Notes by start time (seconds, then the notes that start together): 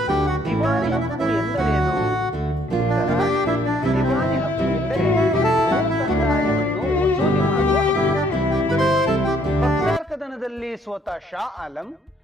0.08 D2 D3 A3 D4 F#4 G4 G5
0.27 F#4 F#5
0.45 A1 E3 A3 C#4 E4
0.64 C#4 C#5
0.82 E1 E3 A3 C#4 E4 E5
0.91 F#4 F#5
1.01 E4 E5
1.10 D4 D5
1.19 A1 E3 A3 C#4 E4 E5
1.57 D2 D3 A3 D4 F#4 F#5
1.95 A1 D3 A3 D4 F#4
2.33 D2 D3 A3 D4 F#4
2.70 A#1 F3 A#3 D4 F4
2.90 D4 D5
3.08 F1 F3 A#3 D4 F4 F5
3.18 G4 G5
3.45 A#1 F3 A#3 D4 E4 F4 E5
3.66 D4 D5
3.82 C2 C3 E3 G3 C4 E4 E5
3.95 D4 D5
4.04 C4 C5
4.20 G1 C3 E3 G3 C4 E4
4.58 C2 C3 E3 G3 C4 E4
4.95 A1 E3 G3 C#4 E4 F#4
5.16 E4 E5
5.32 E1 E3 G3 C#4 E4 G4 G5
5.44 A4 A5
5.69 A1 E3 G3 C#4 E4 F#4 F#5
5.89 E4 E5
6.06 D2 D3 A3 D4 F#4 F#5
6.19 E4 E5
6.28 D4 D5
6.44 A1 D3 A3 D4 F#4
6.81 D2 D3 A3 D4 F#4
7.19 G1 B2 D3 G3 B3 G4
7.39 E4 E5
7.56 D2 B2 D3 G3 B3 F#4 G4 F#5
7.67 G4 G5
7.94 G1 B2 D3 G3 B3 E4 G4 E5
8.15 D4 D5
8.31 C2 C3 E3 G3 C4 E4
8.51 G4 G5
8.69 G1 C3 E3 G3 C4 E4 B4 B5
8.78 C5 C6
9.06 C2 C3 E3 G3 C4 E4 A4 A5
9.24 G4 G5
9.44 D2 D3 A3 D4 G4
9.62 D4 D5
9.81 A1 D3 A3 D4 F#4 G4 F#5
9.90 G4 G5